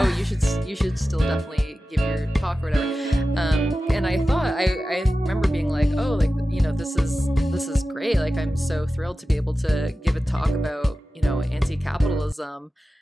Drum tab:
HH |x-xxx-xxx-xxx-ox|x-xxx-xxx-xxx-ox|x-xxx-oxx-xx----|x-xxx-xxx-xxx-xx|
SD |----r-------r---|----r-r-----r---|----r-r---------|----r-r-----r---|
BD |o-o-o-o-o-o-o-o-|o-o-o-o-o-o-o-o-|o-o-o-o-o-o-----|o-o-o-o-o-o-o-o-|